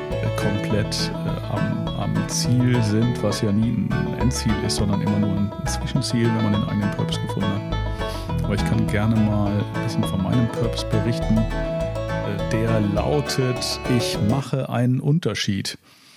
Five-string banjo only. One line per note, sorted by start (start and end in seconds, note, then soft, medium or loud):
0.00 0.40 A3 medium
0.00 0.11 D4 medium
0.00 0.11 F#4 medium
0.00 0.54 A4 medium
0.11 0.52 E3 medium
0.26 0.67 E4 medium
0.40 0.81 A3 medium
0.55 0.96 A4 medium
0.70 1.11 E4 medium
0.85 1.25 A3 medium
0.99 1.28 C#4 medium
1.14 1.27 E4 medium
1.28 1.55 E4 medium
1.43 2.30 A3 medium
1.57 1.71 E4 medium
1.72 2.13 E4 medium
1.87 2.28 C#5 loud
2.02 2.77 A4 medium
2.16 2.57 E4 medium
2.30 2.77 A3 medium
2.45 2.86 E3 medium
2.60 3.01 E4 medium
2.74 2.89 B4 medium
2.89 3.30 C#4 medium
3.02 3.17 A4 loud
3.19 3.59 A4 medium
3.31 3.72 C#5 loud
3.48 3.62 A3 medium
3.62 4.03 F#3 medium
3.91 4.32 A3 medium
4.06 4.47 D4 medium
4.20 4.47 B4 loud
4.35 4.48 A4 medium
4.49 4.79 A4 loud
4.64 4.79 A3 medium
4.78 4.92 G#4 loud
4.93 5.05 B4 loud
5.07 5.34 B4 medium
5.23 5.37 E4 medium
5.37 5.51 E4 medium
5.52 5.66 E4 medium
5.67 5.95 E4 medium
5.81 5.95 B3 medium
5.96 6.82 E4 medium
6.10 6.51 A3 medium
6.24 6.38 A4 medium
6.39 6.53 A4 loud
6.54 6.95 C#5 loud
6.68 7.09 A4 medium
6.83 7.85 E4 medium
6.99 7.12 B4 medium
7.13 7.28 A4 loud
7.29 7.42 B4 medium
7.43 7.56 C#5 loud
7.56 7.97 A3 medium
7.72 8.01 A4 loud
7.86 8.14 E4 medium
8.01 8.29 C#5 medium
8.14 8.44 E4 medium
8.29 8.44 B4 medium
8.44 8.59 E4 medium
8.59 8.88 E4 medium
8.73 9.14 B3 medium
8.88 9.02 E4 medium
9.02 9.32 E4 medium
9.17 9.46 B3 medium
9.32 9.75 E4 medium
9.46 9.87 A3 medium
9.60 10.01 C#4 medium
9.76 10.16 E4 medium
9.90 10.31 A3 medium
10.03 10.34 C#5 loud
10.19 10.48 E4 medium
10.32 10.60 A4 medium
10.49 10.63 E4 medium
10.64 11.04 E3 medium
10.78 11.06 E4 medium
10.93 11.21 A4 medium
11.07 11.36 E4 medium
11.21 12.09 A4 medium
11.37 11.77 E4 medium
11.51 11.92 C#4 medium
11.66 12.83 A3 medium
11.80 12.21 E3 medium
11.95 12.23 E4 medium
12.09 12.37 A4 medium
12.24 12.52 E4 medium
12.39 12.80 A4 medium
12.53 12.94 E4 medium
12.69 12.97 C#4 medium
12.83 12.97 A3 medium
12.98 13.39 D4 medium
13.13 13.53 A3 medium
13.27 13.68 A4 medium
13.42 13.82 F#4 medium
13.56 13.97 D4 medium
13.71 13.99 A3 medium
13.85 14.14 F#4 medium
14.00 14.14 A3 medium
14.14 14.41 E4 medium